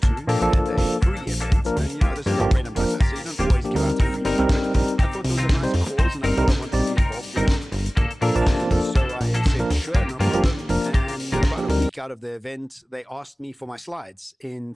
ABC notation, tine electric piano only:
X:1
M:4/4
L:1/16
Q:"Swing 16ths" 1/4=121
K:Cdor
V:1 name="Tine electric piano"
z2 [F,B,DA] [F,B,DA]3 [F,B,DA] z6 [F,B,DB] z2 | z2 [F,B,DG] [F,B,DG] z2 [F,B,DB] z4 [F,B,DG] z [F,B,DG] [G,CEB]2- | [G,CEB]2 [G,CEB] [G,CEB]3 [G,CEB] z6 [G,CEc] z2 | z2 [G,CEB] [G,CEB] z2 [G,CEd] z4 [G,CEB] z4 |
z2 [F,B,DA] [F,B,Da]3 [F,B,DA] z6 [F,B,DB] z2 | z2 [F,B,DG] [F,B,DG] z2 [F,B,DB] z4 [F,B,DG] z [F,B,DG] [G,CEB]2 |]